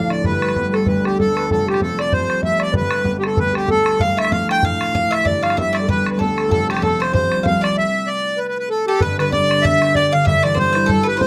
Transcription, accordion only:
0, 0, Header, 1, 2, 480
1, 0, Start_track
1, 0, Tempo, 313152
1, 371, Time_signature, 4, 2, 24, 8
1, 17269, End_track
2, 0, Start_track
2, 0, Title_t, "Accordion"
2, 0, Program_c, 0, 21
2, 0, Note_on_c, 0, 77, 89
2, 172, Note_on_c, 0, 74, 95
2, 177, Note_off_c, 0, 77, 0
2, 375, Note_on_c, 0, 71, 99
2, 384, Note_off_c, 0, 74, 0
2, 1125, Note_on_c, 0, 69, 87
2, 1143, Note_off_c, 0, 71, 0
2, 1340, Note_off_c, 0, 69, 0
2, 1342, Note_on_c, 0, 71, 86
2, 1612, Note_off_c, 0, 71, 0
2, 1616, Note_on_c, 0, 67, 86
2, 1804, Note_off_c, 0, 67, 0
2, 1836, Note_on_c, 0, 69, 102
2, 2300, Note_off_c, 0, 69, 0
2, 2323, Note_on_c, 0, 69, 98
2, 2582, Note_off_c, 0, 69, 0
2, 2592, Note_on_c, 0, 67, 82
2, 2773, Note_off_c, 0, 67, 0
2, 2798, Note_on_c, 0, 69, 96
2, 3054, Note_on_c, 0, 74, 93
2, 3059, Note_off_c, 0, 69, 0
2, 3253, Note_on_c, 0, 72, 103
2, 3263, Note_off_c, 0, 74, 0
2, 3697, Note_off_c, 0, 72, 0
2, 3753, Note_on_c, 0, 76, 110
2, 4013, Note_on_c, 0, 74, 94
2, 4017, Note_off_c, 0, 76, 0
2, 4202, Note_off_c, 0, 74, 0
2, 4235, Note_on_c, 0, 71, 104
2, 4856, Note_off_c, 0, 71, 0
2, 4892, Note_on_c, 0, 67, 77
2, 4958, Note_off_c, 0, 67, 0
2, 5001, Note_on_c, 0, 69, 78
2, 5196, Note_off_c, 0, 69, 0
2, 5202, Note_on_c, 0, 71, 105
2, 5435, Note_off_c, 0, 71, 0
2, 5453, Note_on_c, 0, 67, 89
2, 5662, Note_off_c, 0, 67, 0
2, 5674, Note_on_c, 0, 69, 110
2, 6147, Note_on_c, 0, 77, 114
2, 6155, Note_off_c, 0, 69, 0
2, 6413, Note_off_c, 0, 77, 0
2, 6437, Note_on_c, 0, 76, 101
2, 6615, Note_off_c, 0, 76, 0
2, 6628, Note_on_c, 0, 77, 106
2, 6868, Note_off_c, 0, 77, 0
2, 6918, Note_on_c, 0, 79, 109
2, 7115, Note_off_c, 0, 79, 0
2, 7128, Note_on_c, 0, 77, 127
2, 7865, Note_on_c, 0, 76, 119
2, 7878, Note_off_c, 0, 77, 0
2, 8060, Note_on_c, 0, 74, 110
2, 8069, Note_off_c, 0, 76, 0
2, 8304, Note_off_c, 0, 74, 0
2, 8335, Note_on_c, 0, 77, 99
2, 8544, Note_off_c, 0, 77, 0
2, 8586, Note_on_c, 0, 76, 110
2, 8802, Note_on_c, 0, 74, 94
2, 8833, Note_off_c, 0, 76, 0
2, 9018, Note_off_c, 0, 74, 0
2, 9042, Note_on_c, 0, 71, 112
2, 9356, Note_off_c, 0, 71, 0
2, 9379, Note_on_c, 0, 71, 68
2, 9481, Note_off_c, 0, 71, 0
2, 9504, Note_on_c, 0, 69, 90
2, 9971, Note_off_c, 0, 69, 0
2, 9994, Note_on_c, 0, 69, 110
2, 10233, Note_off_c, 0, 69, 0
2, 10278, Note_on_c, 0, 67, 92
2, 10457, Note_off_c, 0, 67, 0
2, 10473, Note_on_c, 0, 69, 93
2, 10738, Note_off_c, 0, 69, 0
2, 10745, Note_on_c, 0, 72, 88
2, 10919, Note_off_c, 0, 72, 0
2, 10942, Note_on_c, 0, 72, 103
2, 11431, Note_off_c, 0, 72, 0
2, 11446, Note_on_c, 0, 77, 106
2, 11688, Note_on_c, 0, 74, 105
2, 11705, Note_off_c, 0, 77, 0
2, 11902, Note_off_c, 0, 74, 0
2, 11918, Note_on_c, 0, 76, 107
2, 12367, Note_on_c, 0, 74, 98
2, 12400, Note_off_c, 0, 76, 0
2, 12836, Note_on_c, 0, 71, 97
2, 12865, Note_off_c, 0, 74, 0
2, 12978, Note_off_c, 0, 71, 0
2, 13001, Note_on_c, 0, 71, 82
2, 13148, Note_off_c, 0, 71, 0
2, 13171, Note_on_c, 0, 71, 109
2, 13321, Note_off_c, 0, 71, 0
2, 13336, Note_on_c, 0, 69, 102
2, 13573, Note_off_c, 0, 69, 0
2, 13596, Note_on_c, 0, 69, 98
2, 13599, Note_on_c, 0, 67, 79
2, 13797, Note_off_c, 0, 67, 0
2, 13800, Note_on_c, 0, 71, 113
2, 13817, Note_off_c, 0, 69, 0
2, 14056, Note_off_c, 0, 71, 0
2, 14083, Note_on_c, 0, 71, 101
2, 14279, Note_off_c, 0, 71, 0
2, 14286, Note_on_c, 0, 74, 114
2, 14743, Note_on_c, 0, 76, 127
2, 14784, Note_off_c, 0, 74, 0
2, 15253, Note_off_c, 0, 76, 0
2, 15255, Note_on_c, 0, 74, 115
2, 15530, Note_off_c, 0, 74, 0
2, 15535, Note_on_c, 0, 77, 126
2, 15725, Note_off_c, 0, 77, 0
2, 15742, Note_on_c, 0, 76, 127
2, 15987, Note_off_c, 0, 76, 0
2, 16011, Note_on_c, 0, 74, 106
2, 16224, Note_off_c, 0, 74, 0
2, 16232, Note_on_c, 0, 72, 103
2, 16689, Note_on_c, 0, 69, 106
2, 16716, Note_off_c, 0, 72, 0
2, 16967, Note_off_c, 0, 69, 0
2, 16977, Note_on_c, 0, 71, 110
2, 17166, Note_on_c, 0, 72, 100
2, 17187, Note_off_c, 0, 71, 0
2, 17269, Note_off_c, 0, 72, 0
2, 17269, End_track
0, 0, End_of_file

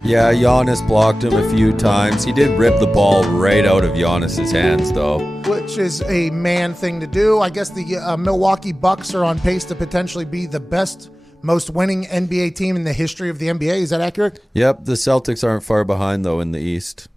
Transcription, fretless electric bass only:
0, 0, Header, 1, 2, 480
1, 0, Start_track
1, 0, Key_signature, 2, "major"
1, 0, Tempo, 553506
1, 414, Time_signature, 4, 2, 24, 8
1, 4735, Tempo, 559180
1, 12867, End_track
2, 0, Start_track
2, 0, Title_t, "Fretless electric bass"
2, 0, Program_c, 0, 35
2, 175, Note_on_c, 0, 33, 105
2, 881, Note_off_c, 0, 33, 0
2, 1134, Note_on_c, 0, 33, 118
2, 1368, Note_on_c, 0, 40, 105
2, 1381, Note_off_c, 0, 33, 0
2, 1611, Note_on_c, 0, 35, 107
2, 1624, Note_off_c, 0, 40, 0
2, 2004, Note_off_c, 0, 35, 0
2, 2091, Note_on_c, 0, 31, 86
2, 2287, Note_off_c, 0, 31, 0
2, 2327, Note_on_c, 0, 33, 126
2, 2921, Note_off_c, 0, 33, 0
2, 3047, Note_on_c, 0, 33, 104
2, 3245, Note_off_c, 0, 33, 0
2, 3287, Note_on_c, 0, 33, 93
2, 3485, Note_off_c, 0, 33, 0
2, 3530, Note_on_c, 0, 31, 100
2, 3846, Note_off_c, 0, 31, 0
2, 3911, Note_on_c, 0, 33, 93
2, 3992, Note_off_c, 0, 33, 0
2, 4007, Note_on_c, 0, 37, 101
2, 4206, Note_off_c, 0, 37, 0
2, 12867, End_track
0, 0, End_of_file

